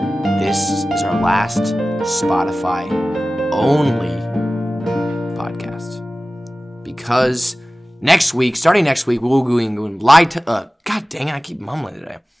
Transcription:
Already playing: C3 G5
0.01 D#3 A#3 D4
0.23 G2 F5
0.47 G5
0.67 D#3 A#3 D4
0.91 F5
1.11 A#2 F3 A3 D4 D6
1.55 F3 A3 D4 D5
1.79 C5
1.99 F2 A#4
2.22 F3 D4 A#4
2.67 C6
2.90 F2 D#3 A3 C4 A4
3.15 C5
3.38 C5
3.60 F3 D4 A#4
3.85 A#2
4.33 F3 A3 D4 F5
4.80 A#2
4.84 F3 A#4 F5
4.95 D4

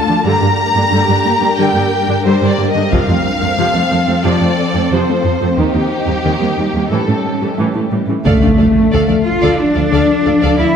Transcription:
Already playing: A3 D4 F4 A4 F5 A5
0.08 D2 D3 F3 D4
0.25 G2 D3 G3 G4 A#4 G5 A#5
0.41 G2 D3 D4 G4
0.75 G2 D3 A#3 D4
0.91 G2 D3 G3
1.08 G2 D3 A#3 D4
1.24 G2 D3 A#3
1.41 G2 D3 A#3 D4
1.58 G2 D3 G3 G5
1.74 G2 D3 A#3 D4
2.07 G2 D3 D4 G4
2.25 G2 D3 G3 C5
2.41 G2 D3 D4
2.49 D5
2.58 G2 D3 A#3 G4
2.71 G2 D4 D#5
2.75 D3 A#3
2.90 F2 C3 F3 C4 C5 F5, taiko
3.08 F2 F3 A3 F4
3.41 F2 F3 A3
3.58 F2 C3 F3 A4
3.74 F2 F3 A3
3.91 F2 F3 A3
4.07 F2 F3 A3
4.24 F2 C3 F3 D5
4.40 F2 F3 A3
4.74 F2 F3 A3 F4
4.90 F2 C3 F3 C5
5.07 F2 F3 A3 C4
5.24 F2 F3 F4
5.41 F2 F3 A3
5.58 D#2 D#3 G3 D#4 G4
5.74 D#2 D#3 A#3 D#4
6.07 D#2 D#3 G3 A#3
6.24 D#2 D#3
6.40 D#2 D#3 G3 A#3
6.58 D#2 D#3 G3
6.74 D#2 D#3 G3 A#3
6.91 A2 E3 A3 C#4 A4
7.07 A2 E3 A3 C#4
7.41 A2 E3 A3 G4
7.58 A2 E3 A3
7.74 A2 E3 A3 E4
7.91 A2 E3 G3 G4
8.07 A2 E3 A3 C#4
8.24 D2 D3 F3 A3 D4 A4 D5 F5, taiko, impact
8.42 D2 D4 A4 D5 F5
8.58 D2 F3 A4 D5 F5
8.92 D2 D3 A4 D5 F5
9.07 D2 F3 A4 D5 F5
9.25 F4
9.41 D2 D3 A4 D5 F5
9.58 D4
9.75 D2 F3 A4 D5 F5
9.92 D2 D3 A4 D5 F5
10.25 D2 D4 A4 D5 F5
10.42 D2 D3 A4 D5 F5
10.58 D2 D4 E4 A4 D5 F5

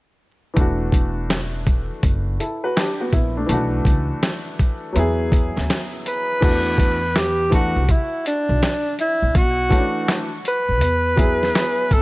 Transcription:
0.54 E1 E3 A3, kick, closed hi-hat
0.58 D4 F#4
0.92 kick, closed hi-hat
1.30 snare, closed hi-hat
1.67 kick, closed hi-hat
2.03 F#1, kick, closed hi-hat
2.40 E4 A4, closed hi-hat
2.64 F#4 B4
2.76 D4 G4, snare, closed hi-hat
3.01 B3 F#4
3.13 A#1 B3 E4, kick, closed hi-hat
3.37 A3 D4
3.46 B1 E3 A3, closed hi-hat
3.51 D4 F#4
3.85 C#2, kick, closed hi-hat
4.23 snare, closed hi-hat
4.59 kick, closed hi-hat
4.93 E2 F#3 B3, closed hi-hat
4.97 E4 G#4
5.32 kick, closed hi-hat
5.57 D2, snare
5.70 snare, closed hi-hat
6.06 B4, closed hi-hat
6.41 E2 E3 A3 D4 F#4, kick, closed hi-hat, crash
6.78 kick, closed hi-hat
7.16 G4, snare, closed hi-hat
7.50 E3 A3 D4 F#4, kick, closed hi-hat
7.54 F#4
7.76 C2
7.89 E4, kick, closed hi-hat
8.26 D4, closed hi-hat
8.49 B1
8.63 snare, closed hi-hat
8.99 E4, closed hi-hat
9.22 A#1
9.35 B1 F#4, kick, closed hi-hat
9.69 E3 A3 C#4 F#4, kick, closed hi-hat
9.78 D4
10.08 snare, closed hi-hat
10.45 B4, closed hi-hat
10.69 A1
10.81 E2, closed hi-hat
11.16 F#3 B3 E4 G#4, kick, closed hi-hat
11.43 snare
11.55 snare, closed hi-hat
11.91 G#1 A4, kick, closed hi-hat

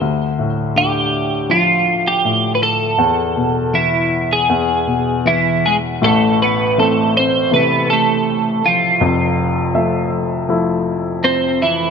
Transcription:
0.01 D2
0.39 A2
0.76 D3 G4
1.50 F3 F4
2.08 G4
2.25 A2
2.55 B4
2.63 A4
2.98 E2
3.37 B2
3.74 E3 E4
4.33 G#4
4.49 E2
4.87 B2
5.25 E3 E4
5.66 G#3 G#4
6.02 A1 A2 A4
6.06 A3
6.42 B3 B4
6.78 E3 A3 C4 A4
6.83 A3
7.17 C4 C5
7.51 C3 E3 A3 B4
7.56 B3
7.90 A3 A4
8.66 F3 F4
9.00 F1 F2
9.75 F3 A3 E5
10.49 F3 A3 E4
11.24 C4 C5
11.62 E3 E4

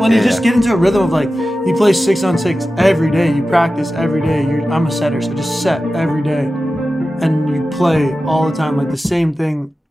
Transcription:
Already playing: A#2 C4 A#4
0.45 A#3
0.92 C4
1.39 A#4
1.86 C4
2.32 A#2 A4
2.56 D4
2.80 A#3
3.03 D4
3.26 F3
3.49 A4
3.73 D4
3.97 A#3
4.20 A#2 A4
4.43 D4
4.66 A#3
4.90 D4
5.14 F3
5.38 A4
5.60 D4
5.84 A#3
6.07 D3 A4
6.31 C4
6.54 A3
6.77 C4
7.00 F3
7.23 A4
7.47 C4
7.71 A3
7.95 D3 A4
8.18 C4
8.42 A3
8.65 C4
8.88 F3

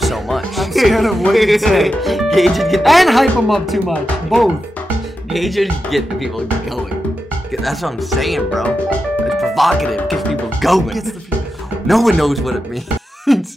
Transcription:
0.02 bombo rim, bombo low, cowbell, djembe slap, high conga, djembe tone, low conga, djembe bass, shekere
0.16 bombo rim, cowbell, djembe tone
0.30 djembe slap, djembe tone
0.43 bombo rim, cowbell, djembe slap, high conga, shekere
0.57 djembe tone, high conga, low conga
0.71 cowbell, djembe slap, high conga
0.84 bombo rim, bombo low, djembe slap, djembe tone, djembe bass, shekere
0.98 bombo rim, cowbell, djembe slap, djembe tone, shekere
1.12 cowbell, djembe slap, low conga
1.25 bombo rim, djembe slap, high conga, shekere
1.27 djembe slap
1.38 cowbell, djembe tone
1.54 djembe slap
1.65 G4, bombo rim, bombo low, cowbell, djembe slap, low conga, djembe bass, shekere
1.80 A4, cowbell
1.93 B4, bombo rim, djembe slap, djembe tone, high conga
2.06 D5, bombo rim, cowbell, djembe tone, high conga
2.19 D5, high conga, low conga
2.33 bombo rim, cowbell, djembe slap, shekere
2.46 E5, bombo rim, bombo low, djembe slap, high conga, djembe bass, shekere
2.60 D5, bombo rim, cowbell, djembe slap, high conga
2.74 cowbell, djembe slap, djembe tone, low conga
2.86 E5, bombo rim, high conga, djembe tone
3.00 A4, cowbell
3.14 djembe slap, shekere
3.20 A4
3.26 G4, bombo rim, bombo low, cowbell, djembe slap, low conga, djembe bass, shekere
3.42 cowbell
3.55 bombo rim, djembe slap, high conga, djembe tone
3.68 bombo rim, cowbell, high conga, djembe tone
3.82 high conga, low conga
3.96 bombo rim, cowbell, djembe slap, shekere
4.09 bombo rim, bombo low, djembe slap, high conga, djembe bass, shekere
4.22 bombo rim, cowbell, djembe slap, high conga
4.36 bombo rim, cowbell, djembe slap, djembe tone, low conga
4.49 bombo rim, djembe slap, high conga, djembe tone
4.64 cowbell
4.77 djembe slap, shekere
4.90 bombo rim, bombo low, cowbell, djembe slap, low conga, djembe bass, shekere
5.04 cowbell
5.17 djembe slap, djembe tone
5.30 bombo rim, cowbell, high conga
5.44 high conga, low conga
5.57 bombo rim, cowbell, shekere
5.70 bombo rim, bombo low, djembe slap, high conga, djembe bass, shekere
5.84 bombo rim, cowbell, djembe slap, high conga
5.98 bombo rim, cowbell, djembe slap, djembe tone, low conga
6.11 bombo rim, djembe slap, high conga, djembe tone
6.24 cowbell, djembe tone
6.38 djembe tone, shekere
6.51 bombo rim, bombo low, cowbell, djembe slap, high conga, low conga, djembe bass, shekere
6.64 cowbell
6.78 djembe slap, djembe tone, shekere
6.91 bombo rim, cowbell, djembe slap, high conga, djembe tone
7.05 djembe slap, djembe tone, low conga
7.18 cowbell
7.32 bombo rim, bombo low, djembe bass, shekere
7.44 bombo rim, cowbell, high conga
7.58 bombo rim, cowbell, djembe slap, djembe tone, low conga
7.72 bombo rim, high conga
7.85 cowbell
7.98 djembe tone
8.12 G4, bombo rim, bombo low, cowbell, djembe slap, low conga, djembe bass, shekere
8.24 A4, cowbell, djembe tone
8.38 B4, bombo rim, djembe slap, djembe tone, high conga
8.51 D5, bombo rim, cowbell, djembe tone, high conga
8.65 D5, djembe slap, high conga, low conga
8.78 bombo rim, cowbell, djembe tone, shekere
8.87 E5 G5
8.91 bombo rim, bombo low, djembe slap, djembe tone, high conga, djembe bass, shekere
9.04 D5, bombo rim, cowbell, djembe slap, high conga
9.19 bombo rim, cowbell, djembe slap, djembe tone, low conga
9.30 D5, bombo rim, high conga
9.43 E5, cowbell
9.59 shekere
9.64 E5
9.70 D5, bombo rim, bombo low, cowbell, djembe slap, low conga, djembe bass, shekere
9.85 cowbell, djembe slap
9.98 bombo rim, djembe slap, high conga, djembe tone
10.11 bombo rim, cowbell, djembe slap, high conga
10.25 djembe slap, high conga, low conga
10.39 bombo rim, cowbell, djembe slap, shekere
10.51 bombo rim, bombo low, djembe slap, high conga, djembe bass, shekere
10.65 bombo rim, cowbell, djembe slap, high conga
10.79 bombo rim, cowbell, djembe slap, djembe tone, low conga
10.92 bombo rim, djembe slap, high conga
11.06 cowbell
11.19 shekere
11.32 bombo rim, bombo low, cowbell, djembe slap, djembe tone, djembe bass, low conga, shekere
11.45 cowbell
11.59 bombo rim, djembe slap, high conga, djembe tone
11.71 bombo rim, cowbell, high conga, djembe tone
11.85 low conga
11.98 bombo rim, cowbell, shekere
12.11 bombo rim, bombo low, djembe slap, djembe tone, high conga, djembe bass, shekere
12.25 bombo rim, cowbell, djembe slap, high conga
12.37 bombo rim, cowbell, djembe slap, djembe tone, low conga
12.51 bombo rim, djembe slap, high conga, djembe tone
12.65 cowbell
12.78 shekere
12.91 bombo rim, bombo low, cowbell, high conga, djembe tone, djembe bass, low conga, shekere

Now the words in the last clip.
so much? I'm scared of what you say. Gage would get the, And hype them up too much. Both. Gage would get the people going. That's what I'm saying, bro. It's provocative. Gets people going. Gets the people going. no one knows what it means.